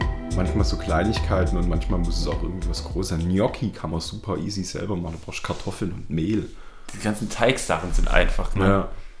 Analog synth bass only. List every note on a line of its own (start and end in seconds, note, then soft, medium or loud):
0.02 0.11 E1 loud
0.31 0.40 G1 medium
1.17 1.48 E2 loud
1.46 2.24 E1 loud
2.33 2.42 E1 medium
2.62 2.71 G1 medium
4.64 4.73 E1 medium
4.92 5.01 G1 medium
5.50 6.28 B1 medium